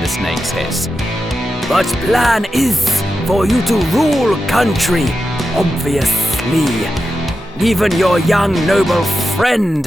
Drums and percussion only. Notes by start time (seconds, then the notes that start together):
0.05 kick
0.36 snare, crash
0.99 kick, crash
1.31 kick
1.62 snare, crash
1.94 kick
2.25 kick, crash
2.86 snare, crash
3.50 kick, crash
3.81 kick
4.12 snare, crash
4.75 kick, crash
5.07 kick
5.38 snare, crash
6.01 kick, crash
6.34 kick
6.66 snare, crash
6.97 kick
7.28 kick, crash
7.90 snare, crash
8.55 snare
8.87 snare
9.03 snare
9.19 snare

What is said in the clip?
the snake's hiss. But plan is for you to rule country, obviously. Even your young noble friend